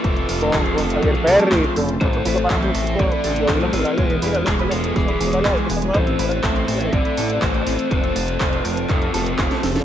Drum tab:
HH |xxoxxxoxxxoxxxox|xxoxxxoxxxoxxxox|xxoxxxoxxxoxxxox|xxoxxxoxxxoxxxox|
CP |----x-------x---|----x-------x---|----x-------x---|----x-------x---|
SD |----------------|----------------|----------------|----------------|
BD |o---o---o---o---|o---o---o---o---|o---o---o---o---|o---o---o---o---|

HH |xxoxxxoxxxoxxxox|
CP |----x---x---x---|
SD |-------------ooo|
BD |o---o---o---o---|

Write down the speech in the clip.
con, con Xavier Perry, con otro poco de panas músicos, y yo vi los murales y dije, mira, lo, qué loco, o sea, hay murales ahí que son nuevos, pero hay murales que tienen desde que yo me, antes que yo me, que yo me, que yo